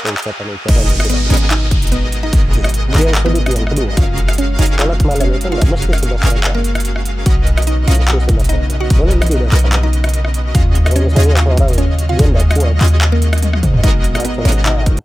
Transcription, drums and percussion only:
0.07 clap, closed hi-hat
0.18 clap, closed hi-hat
0.22 closed hi-hat
0.68 kick, closed hi-hat, crash
0.89 closed hi-hat
1.00 cross-stick, closed hi-hat
1.05 closed hi-hat
1.10 closed hi-hat
1.30 closed hi-hat
1.34 closed hi-hat
1.37 closed hi-hat
1.51 clap, closed hi-hat
1.71 kick, closed hi-hat
1.82 closed hi-hat
1.87 closed hi-hat
1.92 closed hi-hat
2.12 closed hi-hat
2.33 kick, closed hi-hat
2.53 closed hi-hat
2.64 cross-stick, closed hi-hat
2.69 closed hi-hat
2.74 closed hi-hat
2.94 clap, closed hi-hat
2.98 closed hi-hat
3.01 closed hi-hat
3.15 clap, closed hi-hat
3.35 closed hi-hat
3.46 cross-stick, closed hi-hat
3.51 closed hi-hat
3.56 closed hi-hat
3.67 cross-stick
3.76 closed hi-hat
3.97 kick, closed hi-hat
4.18 closed hi-hat
4.28 cross-stick, closed hi-hat
4.33 closed hi-hat
4.38 closed hi-hat
4.59 closed hi-hat
4.62 closed hi-hat
4.66 closed hi-hat
4.79 clap, closed hi-hat
5.00 kick, closed hi-hat
5.11 closed hi-hat
5.16 closed hi-hat
5.20 closed hi-hat
5.41 closed hi-hat
5.61 kick, closed hi-hat
5.82 closed hi-hat
5.93 cross-stick, closed hi-hat
5.98 closed hi-hat
6.03 closed hi-hat
6.23 clap, closed hi-hat
6.27 closed hi-hat
6.30 closed hi-hat
6.44 clap, closed hi-hat
6.64 closed hi-hat
6.75 cross-stick, closed hi-hat
6.80 closed hi-hat
6.85 closed hi-hat
6.96 cross-stick
7.05 closed hi-hat
7.26 kick, closed hi-hat
7.47 closed hi-hat
7.57 cross-stick, closed hi-hat
7.62 closed hi-hat
7.67 closed hi-hat
7.88 closed hi-hat
7.91 closed hi-hat
7.94 closed hi-hat
8.08 clap, closed hi-hat
8.29 kick, closed hi-hat
8.40 closed hi-hat
8.44 closed hi-hat
8.49 closed hi-hat
8.70 closed hi-hat
8.90 kick, closed hi-hat
9.11 closed hi-hat
9.22 cross-stick, closed hi-hat
9.26 closed hi-hat
9.31 closed hi-hat
9.52 clap, closed hi-hat
9.55 closed hi-hat
9.59 closed hi-hat
9.73 clap, closed hi-hat
9.93 closed hi-hat
10.04 cross-stick, closed hi-hat
10.09 closed hi-hat
10.14 closed hi-hat
10.25 cross-stick
10.34 closed hi-hat
10.55 kick, closed hi-hat
10.75 closed hi-hat
10.86 cross-stick, closed hi-hat
10.91 closed hi-hat
10.96 closed hi-hat
11.16 closed hi-hat
11.20 closed hi-hat
11.23 closed hi-hat
11.37 clap, closed hi-hat
11.57 kick, closed hi-hat
11.68 closed hi-hat
11.73 closed hi-hat
11.78 closed hi-hat
11.99 closed hi-hat
12.19 kick, closed hi-hat
12.40 closed hi-hat
12.51 cross-stick, closed hi-hat
12.55 closed hi-hat
12.60 closed hi-hat
12.81 clap, closed hi-hat
12.84 closed hi-hat
12.88 closed hi-hat
13.01 clap, closed hi-hat
13.22 closed hi-hat
13.33 cross-stick, closed hi-hat
13.38 closed hi-hat
13.43 closed hi-hat, high tom
13.53 cross-stick, high tom
13.63 kick, closed hi-hat, mid tom
13.74 mid tom
13.84 kick, closed hi-hat
14.04 closed hi-hat
14.15 cross-stick, closed hi-hat
14.20 closed hi-hat
14.25 closed hi-hat
14.45 closed hi-hat
14.49 closed hi-hat
14.52 closed hi-hat
14.66 clap, closed hi-hat
14.86 kick, closed hi-hat

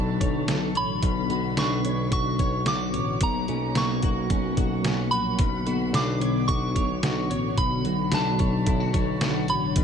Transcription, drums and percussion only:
0.21 kick, closed hi-hat
0.48 snare, closed hi-hat
0.75 closed hi-hat
1.03 kick, closed hi-hat
1.30 closed hi-hat
1.57 snare, closed hi-hat
1.85 closed hi-hat
2.12 kick, closed hi-hat
2.39 kick, closed hi-hat
2.66 snare, closed hi-hat
2.94 closed hi-hat
3.21 kick, closed hi-hat
3.48 closed hi-hat
3.75 snare, closed hi-hat
4.02 kick, closed hi-hat
4.30 kick, closed hi-hat
4.57 kick, closed hi-hat
4.84 snare, closed hi-hat
5.12 closed hi-hat
5.39 kick, closed hi-hat
5.67 closed hi-hat
5.94 snare, closed hi-hat
6.21 closed hi-hat
6.48 kick, closed hi-hat
6.76 kick, closed hi-hat
7.03 snare, closed hi-hat
7.31 closed hi-hat
7.57 kick, closed hi-hat
7.85 closed hi-hat
8.12 snare, closed hi-hat
8.39 kick, closed hi-hat
8.66 kick, closed hi-hat
8.94 kick, closed hi-hat
9.21 snare, closed hi-hat
9.48 closed hi-hat
9.76 kick, closed hi-hat

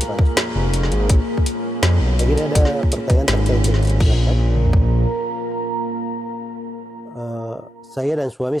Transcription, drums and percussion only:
0.01 closed hi-hat
0.19 kick
0.37 snare, closed hi-hat
0.74 closed hi-hat
0.83 snare
0.92 closed hi-hat
1.09 kick, closed hi-hat
1.38 kick
1.46 closed hi-hat
1.83 snare, closed hi-hat
2.19 closed hi-hat
2.37 closed hi-hat
2.55 kick, closed hi-hat
2.65 snare
2.83 kick
2.92 closed hi-hat
3.10 kick, closed hi-hat
3.28 snare, closed hi-hat
3.46 closed hi-hat
3.64 closed hi-hat
3.74 snare
3.83 closed hi-hat
3.85 closed hi-hat
3.87 closed hi-hat
3.89 closed hi-hat
4.00 kick, crash
4.55 mid tom
4.65 floor tom
4.73 kick

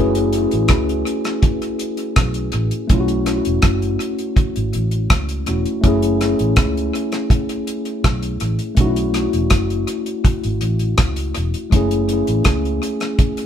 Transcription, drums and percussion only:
0.15 closed hi-hat
0.33 closed hi-hat
0.51 closed hi-hat
0.68 kick, cross-stick, closed hi-hat
0.89 closed hi-hat
1.07 closed hi-hat
1.24 cross-stick, closed hi-hat
1.43 kick, closed hi-hat
1.62 closed hi-hat
1.79 closed hi-hat
1.97 closed hi-hat
2.16 kick, cross-stick, closed hi-hat
2.34 closed hi-hat
2.52 closed hi-hat
2.71 closed hi-hat
2.89 kick, closed hi-hat
3.08 closed hi-hat
3.26 cross-stick, closed hi-hat
3.45 closed hi-hat
3.62 kick, cross-stick, closed hi-hat
3.82 closed hi-hat
4.00 closed hi-hat
4.19 closed hi-hat
4.37 kick, closed hi-hat
4.56 closed hi-hat
4.73 closed hi-hat
4.91 closed hi-hat
5.10 kick, cross-stick, closed hi-hat
5.29 closed hi-hat
5.46 closed hi-hat
5.66 closed hi-hat
5.84 kick, closed hi-hat
6.02 closed hi-hat
6.21 cross-stick, closed hi-hat
6.39 closed hi-hat
6.56 kick, cross-stick, closed hi-hat
6.77 closed hi-hat
6.95 closed hi-hat
7.12 cross-stick, closed hi-hat
7.30 kick, closed hi-hat
7.49 closed hi-hat
7.67 closed hi-hat
7.85 closed hi-hat
8.04 kick, cross-stick, closed hi-hat
8.23 closed hi-hat
8.40 closed hi-hat
8.59 closed hi-hat
8.77 kick, closed hi-hat
8.96 closed hi-hat
9.14 cross-stick, closed hi-hat
9.33 closed hi-hat
9.50 kick, cross-stick, closed hi-hat
9.70 closed hi-hat
9.88 closed hi-hat
10.06 closed hi-hat
10.25 kick, closed hi-hat
10.44 closed hi-hat
10.61 closed hi-hat
10.79 closed hi-hat
10.98 kick, cross-stick, closed hi-hat
11.16 closed hi-hat
11.35 closed hi-hat
11.54 closed hi-hat
11.72 kick, closed hi-hat
11.91 closed hi-hat
12.09 closed hi-hat
12.27 closed hi-hat
12.44 kick, cross-stick, closed hi-hat
12.65 closed hi-hat
12.83 closed hi-hat
13.00 cross-stick, closed hi-hat
13.19 kick, closed hi-hat
13.37 closed hi-hat

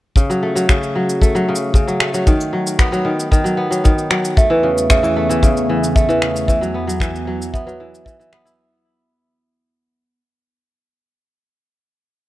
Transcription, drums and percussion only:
0.16 kick, shaker
0.31 shaker
0.57 shaker
0.69 finger snap, kick, shaker
0.83 shaker
1.09 shaker
1.22 kick, shaker
1.36 shaker
1.56 shaker
1.74 kick, shaker
1.88 shaker
2.00 finger snap
2.14 shaker
2.27 kick, shaker
2.40 shaker
2.67 shaker
2.79 finger snap, kick, shaker
2.93 shaker
3.20 shaker
3.32 kick, shaker
3.46 shaker
3.72 shaker
3.85 kick, shaker
3.98 shaker
4.11 finger snap
4.25 shaker
4.37 kick, shaker
4.78 shaker
4.90 finger snap, kick, shaker
5.04 shaker
5.31 shaker
5.43 kick, shaker
5.57 shaker
5.84 shaker
5.96 kick, shaker
6.10 shaker
6.22 finger snap
6.36 shaker
6.48 kick, shaker
6.63 shaker
6.89 shaker
7.00 finger snap, kick, shaker
7.16 shaker
7.42 shaker
7.54 kick, shaker
7.69 shaker
7.95 shaker
8.06 kick, shaker
8.21 shaker
8.33 finger snap
8.47 shaker

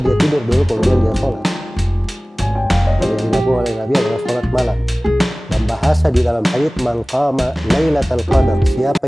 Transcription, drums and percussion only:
0.20 snare, closed hi-hat
0.51 snare, closed hi-hat
0.69 closed hi-hat
0.83 closed hi-hat
1.16 closed hi-hat
1.45 snare, closed hi-hat
1.79 closed hi-hat
2.09 closed hi-hat
2.38 closed hi-hat
2.70 snare, closed hi-hat
3.02 closed hi-hat
3.19 closed hi-hat
3.33 closed hi-hat
3.66 closed hi-hat
3.95 snare, closed hi-hat
4.28 closed hi-hat
4.58 closed hi-hat
4.88 closed hi-hat
5.20 snare, closed hi-hat
5.51 snare, closed hi-hat
5.69 closed hi-hat
5.83 closed hi-hat
6.16 closed hi-hat
6.45 snare, closed hi-hat
6.79 closed hi-hat
7.09 closed hi-hat
7.39 closed hi-hat
7.56 snare
7.70 snare, closed hi-hat
8.02 closed hi-hat
8.19 closed hi-hat
8.32 kick, closed hi-hat
8.62 kick
8.66 closed hi-hat

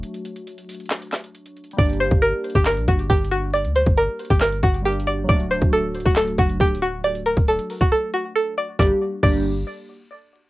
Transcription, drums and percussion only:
0.03 closed hi-hat
0.14 closed hi-hat
0.25 closed hi-hat
0.36 closed hi-hat
0.47 closed hi-hat
0.58 closed hi-hat
0.69 closed hi-hat, open hi-hat
0.74 closed hi-hat
0.80 closed hi-hat
0.85 closed hi-hat
0.90 snare, clap, closed hi-hat
1.02 closed hi-hat
1.12 snare, clap, closed hi-hat
1.24 closed hi-hat
1.35 closed hi-hat
1.46 closed hi-hat
1.57 closed hi-hat
1.64 closed hi-hat
1.71 closed hi-hat
1.78 kick, closed hi-hat
1.86 closed hi-hat
1.89 closed hi-hat
1.93 closed hi-hat
2.00 closed hi-hat
2.11 kick, closed hi-hat
2.22 closed hi-hat
2.44 closed hi-hat
2.50 closed hi-hat
2.55 kick, closed hi-hat
2.61 closed hi-hat
2.66 snare, clap, closed hi-hat
2.77 closed hi-hat
2.88 kick, closed hi-hat
2.99 closed hi-hat
3.10 kick, closed hi-hat
3.17 closed hi-hat
3.24 closed hi-hat
3.32 closed hi-hat
3.54 closed hi-hat
3.65 closed hi-hat
3.76 closed hi-hat
3.86 kick, closed hi-hat
3.97 closed hi-hat
4.19 closed hi-hat
4.25 closed hi-hat
4.30 kick, closed hi-hat
4.36 closed hi-hat
4.41 snare, clap, closed hi-hat
4.52 closed hi-hat
4.63 kick, closed hi-hat
4.74 closed hi-hat
4.85 closed hi-hat
4.92 closed hi-hat
5.00 closed hi-hat
5.07 closed hi-hat
5.29 kick, closed hi-hat
5.40 closed hi-hat
5.51 closed hi-hat
5.62 kick, closed hi-hat
5.73 closed hi-hat
5.95 closed hi-hat
6.00 closed hi-hat
6.06 kick
6.11 closed hi-hat
6.16 snare, clap, closed hi-hat
6.27 closed hi-hat
6.38 kick, closed hi-hat
6.49 closed hi-hat
6.60 kick, closed hi-hat
6.68 closed hi-hat
6.75 closed hi-hat
6.82 closed hi-hat
7.04 closed hi-hat
7.15 closed hi-hat
7.26 closed hi-hat
7.37 kick, closed hi-hat
7.48 closed hi-hat
7.59 closed hi-hat
7.70 open hi-hat
7.81 kick, closed hi-hat
8.79 kick, snare
9.23 kick, crash

